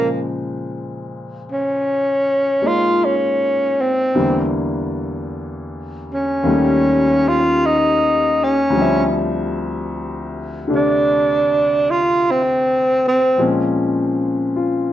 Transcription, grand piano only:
0, 0, Header, 1, 2, 480
1, 0, Start_track
1, 0, Tempo, 1160542
1, 1715, Time_signature, 4, 2, 24, 8
1, 6171, End_track
2, 0, Start_track
2, 0, Title_t, "Grand piano"
2, 0, Program_c, 0, 0
2, 0, Control_c, 0, 64, 127
2, 0, Note_on_c, 0, 46, 40
2, 0, Note_on_c, 0, 49, 43
2, 0, Note_on_c, 0, 53, 35
2, 0, Note_on_c, 0, 56, 37
2, 0, Note_on_c, 0, 72, 34
2, 1077, Note_off_c, 0, 56, 0
2, 1083, Note_on_c, 0, 56, 38
2, 1088, Note_on_c, 0, 58, 32
2, 1091, Note_on_c, 0, 65, 33
2, 1096, Note_on_c, 0, 63, 40
2, 1706, Note_off_c, 0, 46, 0
2, 1711, Note_off_c, 0, 53, 0
2, 1713, Note_off_c, 0, 58, 0
2, 1715, Note_off_c, 0, 56, 0
2, 1715, Note_on_c, 0, 40, 42
2, 1717, Note_on_c, 0, 52, 40
2, 1719, Note_off_c, 0, 65, 0
2, 1719, Note_on_c, 0, 50, 45
2, 1719, Note_on_c, 0, 58, 42
2, 1720, Note_on_c, 0, 55, 41
2, 1721, Control_c, 0, 64, 0
2, 1722, Note_off_c, 0, 63, 0
2, 1723, Note_off_c, 0, 72, 0
2, 1729, Note_off_c, 0, 49, 0
2, 1799, Control_c, 0, 64, 127
2, 2661, Note_on_c, 0, 39, 49
2, 2667, Note_off_c, 0, 55, 0
2, 2667, Note_on_c, 0, 51, 44
2, 2671, Note_off_c, 0, 40, 0
2, 2673, Note_off_c, 0, 52, 0
2, 2673, Note_on_c, 0, 55, 46
2, 2674, Note_off_c, 0, 50, 0
2, 2674, Note_off_c, 0, 58, 0
2, 2676, Control_c, 0, 64, 0
2, 2678, Note_on_c, 0, 57, 46
2, 2681, Note_on_c, 0, 61, 53
2, 2739, Control_c, 0, 64, 127
2, 3598, Note_on_c, 0, 38, 54
2, 3609, Note_on_c, 0, 50, 45
2, 3620, Note_on_c, 0, 53, 47
2, 3621, Note_off_c, 0, 39, 0
2, 3622, Note_off_c, 0, 55, 0
2, 3624, Note_off_c, 0, 51, 0
2, 3628, Note_on_c, 0, 55, 49
2, 3629, Note_off_c, 0, 57, 0
2, 3631, Note_off_c, 0, 61, 0
2, 3631, Control_c, 0, 64, 0
2, 3636, Note_on_c, 0, 60, 47
2, 3646, Note_on_c, 0, 76, 59
2, 3691, Control_c, 0, 64, 127
2, 4409, Note_off_c, 0, 50, 0
2, 4416, Note_on_c, 0, 50, 41
2, 4419, Note_on_c, 0, 48, 38
2, 4421, Note_on_c, 0, 57, 37
2, 4426, Note_on_c, 0, 62, 47
2, 5528, Note_off_c, 0, 53, 0
2, 5529, Note_off_c, 0, 38, 0
2, 5533, Note_off_c, 0, 60, 0
2, 5534, Note_on_c, 0, 46, 44
2, 5534, Note_on_c, 0, 53, 44
2, 5536, Note_on_c, 0, 56, 42
2, 5540, Note_off_c, 0, 50, 0
2, 5540, Note_on_c, 0, 60, 41
2, 5542, Note_off_c, 0, 48, 0
2, 5542, Note_on_c, 0, 61, 51
2, 5543, Note_off_c, 0, 57, 0
2, 5544, Note_off_c, 0, 55, 0
2, 5545, Note_off_c, 0, 62, 0
2, 5549, Control_c, 0, 64, 0
2, 5553, Note_off_c, 0, 76, 0
2, 5616, Control_c, 0, 64, 127
2, 6023, Note_on_c, 0, 65, 43
2, 6171, Note_off_c, 0, 46, 0
2, 6171, Note_off_c, 0, 53, 0
2, 6171, Note_off_c, 0, 56, 0
2, 6171, Note_off_c, 0, 60, 0
2, 6171, Note_off_c, 0, 61, 0
2, 6171, Note_off_c, 0, 65, 0
2, 6171, End_track
0, 0, End_of_file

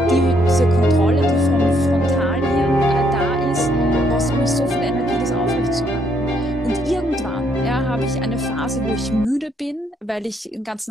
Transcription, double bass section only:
0, 0, Header, 1, 2, 480
1, 0, Start_track
1, 0, Key_signature, -4, "minor"
1, 0, Tempo, 745342
1, 41, Time_signature, 6, 3, 24, 8
1, 522, Tempo, 802139
1, 1482, Tempo, 758534
1, 2922, Tempo, 786370
1, 3882, Tempo, 863309
1, 5542, End_track
2, 0, Start_track
2, 0, Title_t, "Double bass section"
2, 0, Program_c, 0, 48
2, 41, Note_on_c, 0, 29, 74
2, 669, Note_off_c, 0, 29, 0
2, 756, Note_on_c, 0, 29, 69
2, 1399, Note_off_c, 0, 29, 0
2, 1487, Note_on_c, 0, 37, 74
2, 2122, Note_off_c, 0, 37, 0
2, 2206, Note_on_c, 0, 34, 63
2, 2837, Note_off_c, 0, 34, 0
2, 2927, Note_on_c, 0, 35, 62
2, 3552, Note_off_c, 0, 35, 0
2, 3641, Note_on_c, 0, 35, 58
2, 4277, Note_off_c, 0, 35, 0
2, 4365, Note_on_c, 0, 36, 53
2, 5000, Note_off_c, 0, 36, 0
2, 5083, Note_on_c, 0, 36, 48
2, 5542, Note_off_c, 0, 36, 0
2, 5542, End_track
0, 0, End_of_file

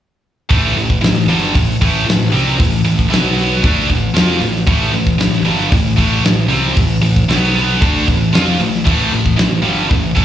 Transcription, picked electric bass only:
0, 0, Header, 1, 2, 480
1, 0, Start_track
1, 0, Key_signature, 0, "minor"
1, 0, Tempo, 522193
1, 458, Time_signature, 4, 2, 24, 8
1, 9414, End_track
2, 0, Start_track
2, 0, Title_t, "Picked electric bass"
2, 0, Program_c, 0, 34
2, 465, Note_on_c, 0, 33, 96
2, 677, Note_off_c, 0, 33, 0
2, 682, Note_on_c, 0, 33, 90
2, 912, Note_off_c, 0, 33, 0
2, 939, Note_on_c, 0, 33, 89
2, 1161, Note_off_c, 0, 33, 0
2, 1173, Note_on_c, 0, 31, 93
2, 1398, Note_off_c, 0, 31, 0
2, 1420, Note_on_c, 0, 33, 86
2, 1642, Note_off_c, 0, 33, 0
2, 1670, Note_on_c, 0, 33, 94
2, 1887, Note_off_c, 0, 33, 0
2, 1906, Note_on_c, 0, 33, 75
2, 2125, Note_off_c, 0, 33, 0
2, 2142, Note_on_c, 0, 36, 88
2, 2362, Note_off_c, 0, 36, 0
2, 2386, Note_on_c, 0, 33, 95
2, 2604, Note_off_c, 0, 33, 0
2, 2638, Note_on_c, 0, 33, 99
2, 2851, Note_off_c, 0, 33, 0
2, 2882, Note_on_c, 0, 35, 104
2, 3316, Note_off_c, 0, 35, 0
2, 3346, Note_on_c, 0, 38, 96
2, 3564, Note_off_c, 0, 38, 0
2, 3587, Note_on_c, 0, 33, 85
2, 3805, Note_off_c, 0, 33, 0
2, 3811, Note_on_c, 0, 41, 93
2, 4036, Note_off_c, 0, 41, 0
2, 4046, Note_on_c, 0, 33, 81
2, 4274, Note_off_c, 0, 33, 0
2, 4289, Note_on_c, 0, 33, 99
2, 4515, Note_off_c, 0, 33, 0
2, 4528, Note_on_c, 0, 33, 94
2, 4755, Note_off_c, 0, 33, 0
2, 4772, Note_on_c, 0, 33, 84
2, 4984, Note_off_c, 0, 33, 0
2, 4990, Note_on_c, 0, 31, 93
2, 5225, Note_off_c, 0, 31, 0
2, 5257, Note_on_c, 0, 33, 83
2, 5480, Note_off_c, 0, 33, 0
2, 5498, Note_on_c, 0, 33, 102
2, 5721, Note_off_c, 0, 33, 0
2, 5729, Note_on_c, 0, 33, 71
2, 5956, Note_off_c, 0, 33, 0
2, 5960, Note_on_c, 0, 36, 97
2, 6191, Note_off_c, 0, 36, 0
2, 6221, Note_on_c, 0, 33, 91
2, 6443, Note_off_c, 0, 33, 0
2, 6452, Note_on_c, 0, 33, 90
2, 6678, Note_off_c, 0, 33, 0
2, 6694, Note_on_c, 0, 35, 103
2, 7142, Note_off_c, 0, 35, 0
2, 7186, Note_on_c, 0, 38, 90
2, 7406, Note_off_c, 0, 38, 0
2, 7425, Note_on_c, 0, 33, 81
2, 7645, Note_off_c, 0, 33, 0
2, 7652, Note_on_c, 0, 41, 96
2, 7878, Note_off_c, 0, 41, 0
2, 7900, Note_on_c, 0, 33, 79
2, 8123, Note_off_c, 0, 33, 0
2, 8146, Note_on_c, 0, 33, 100
2, 8366, Note_off_c, 0, 33, 0
2, 8387, Note_on_c, 0, 33, 94
2, 8607, Note_off_c, 0, 33, 0
2, 8626, Note_on_c, 0, 33, 79
2, 8846, Note_off_c, 0, 33, 0
2, 8857, Note_on_c, 0, 31, 94
2, 9082, Note_off_c, 0, 31, 0
2, 9108, Note_on_c, 0, 33, 78
2, 9327, Note_off_c, 0, 33, 0
2, 9345, Note_on_c, 0, 33, 92
2, 9414, Note_off_c, 0, 33, 0
2, 9414, End_track
0, 0, End_of_file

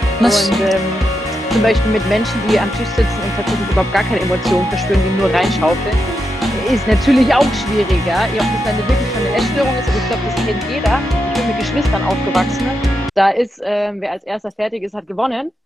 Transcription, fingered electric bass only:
0, 0, Header, 1, 2, 480
1, 0, Start_track
1, 0, Tempo, 492611
1, 19, Time_signature, 4, 2, 24, 8
1, 12764, End_track
2, 0, Start_track
2, 0, Title_t, "Fingered electric bass"
2, 0, Program_c, 0, 33
2, 25, Note_on_c, 0, 39, 96
2, 174, Note_off_c, 0, 39, 0
2, 262, Note_on_c, 0, 39, 84
2, 412, Note_off_c, 0, 39, 0
2, 499, Note_on_c, 0, 39, 86
2, 650, Note_off_c, 0, 39, 0
2, 740, Note_on_c, 0, 39, 88
2, 890, Note_off_c, 0, 39, 0
2, 987, Note_on_c, 0, 39, 92
2, 1136, Note_off_c, 0, 39, 0
2, 1214, Note_on_c, 0, 39, 87
2, 1367, Note_off_c, 0, 39, 0
2, 1461, Note_on_c, 0, 35, 78
2, 1611, Note_off_c, 0, 35, 0
2, 1709, Note_on_c, 0, 34, 90
2, 1857, Note_off_c, 0, 34, 0
2, 1952, Note_on_c, 0, 34, 89
2, 2099, Note_off_c, 0, 34, 0
2, 2180, Note_on_c, 0, 34, 85
2, 2331, Note_off_c, 0, 34, 0
2, 2414, Note_on_c, 0, 34, 86
2, 2566, Note_off_c, 0, 34, 0
2, 2659, Note_on_c, 0, 34, 89
2, 2810, Note_off_c, 0, 34, 0
2, 2908, Note_on_c, 0, 34, 97
2, 3056, Note_off_c, 0, 34, 0
2, 3137, Note_on_c, 0, 34, 89
2, 3289, Note_off_c, 0, 34, 0
2, 3390, Note_on_c, 0, 34, 86
2, 3538, Note_off_c, 0, 34, 0
2, 3624, Note_on_c, 0, 35, 90
2, 3774, Note_off_c, 0, 35, 0
2, 3865, Note_on_c, 0, 35, 88
2, 4014, Note_off_c, 0, 35, 0
2, 4103, Note_on_c, 0, 35, 90
2, 4253, Note_off_c, 0, 35, 0
2, 4346, Note_on_c, 0, 35, 90
2, 4495, Note_off_c, 0, 35, 0
2, 4593, Note_on_c, 0, 35, 88
2, 4740, Note_off_c, 0, 35, 0
2, 4821, Note_on_c, 0, 35, 95
2, 4971, Note_off_c, 0, 35, 0
2, 5064, Note_on_c, 0, 35, 85
2, 5213, Note_off_c, 0, 35, 0
2, 5310, Note_on_c, 0, 35, 95
2, 5457, Note_off_c, 0, 35, 0
2, 5550, Note_on_c, 0, 29, 103
2, 5697, Note_off_c, 0, 29, 0
2, 5777, Note_on_c, 0, 30, 87
2, 5929, Note_off_c, 0, 30, 0
2, 6032, Note_on_c, 0, 30, 97
2, 6178, Note_off_c, 0, 30, 0
2, 6266, Note_on_c, 0, 30, 85
2, 6415, Note_off_c, 0, 30, 0
2, 6505, Note_on_c, 0, 30, 87
2, 6654, Note_off_c, 0, 30, 0
2, 6751, Note_on_c, 0, 30, 97
2, 6898, Note_off_c, 0, 30, 0
2, 6984, Note_on_c, 0, 30, 84
2, 7133, Note_off_c, 0, 30, 0
2, 7231, Note_on_c, 0, 30, 84
2, 7378, Note_off_c, 0, 30, 0
2, 7477, Note_on_c, 0, 37, 101
2, 7622, Note_off_c, 0, 37, 0
2, 7704, Note_on_c, 0, 35, 91
2, 7852, Note_off_c, 0, 35, 0
2, 7947, Note_on_c, 0, 35, 91
2, 8095, Note_off_c, 0, 35, 0
2, 8189, Note_on_c, 0, 35, 88
2, 8336, Note_off_c, 0, 35, 0
2, 8423, Note_on_c, 0, 35, 85
2, 8572, Note_off_c, 0, 35, 0
2, 8675, Note_on_c, 0, 35, 105
2, 8820, Note_off_c, 0, 35, 0
2, 8903, Note_on_c, 0, 35, 88
2, 9052, Note_off_c, 0, 35, 0
2, 9143, Note_on_c, 0, 35, 93
2, 9292, Note_off_c, 0, 35, 0
2, 9391, Note_on_c, 0, 35, 108
2, 9538, Note_off_c, 0, 35, 0
2, 9618, Note_on_c, 0, 35, 86
2, 9801, Note_off_c, 0, 35, 0
2, 9869, Note_on_c, 0, 35, 89
2, 10048, Note_off_c, 0, 35, 0
2, 10091, Note_on_c, 0, 35, 82
2, 10277, Note_off_c, 0, 35, 0
2, 10347, Note_on_c, 0, 39, 79
2, 10527, Note_off_c, 0, 39, 0
2, 10585, Note_on_c, 0, 37, 98
2, 10766, Note_off_c, 0, 37, 0
2, 10831, Note_on_c, 0, 37, 86
2, 11010, Note_off_c, 0, 37, 0
2, 11066, Note_on_c, 0, 37, 82
2, 11247, Note_off_c, 0, 37, 0
2, 11317, Note_on_c, 0, 34, 94
2, 11493, Note_off_c, 0, 34, 0
2, 11551, Note_on_c, 0, 35, 86
2, 11913, Note_off_c, 0, 35, 0
2, 12042, Note_on_c, 0, 35, 90
2, 12217, Note_off_c, 0, 35, 0
2, 12272, Note_on_c, 0, 33, 83
2, 12451, Note_off_c, 0, 33, 0
2, 12512, Note_on_c, 0, 34, 102
2, 12691, Note_off_c, 0, 34, 0
2, 12764, End_track
0, 0, End_of_file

